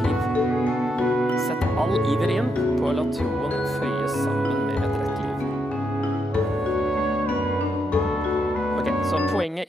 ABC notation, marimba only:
X:1
M:5/8
L:1/8
Q:1/4=95
K:C#phr
V:1 name="Marimba"
B A g F E | B A G F E | B G B, C E | B G B, C E |
A F A, B, D | A F A, B, D |]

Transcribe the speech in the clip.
liv. Sett all iver inn på å la troen føyes sammen med et rett liv. Ok, så Poenget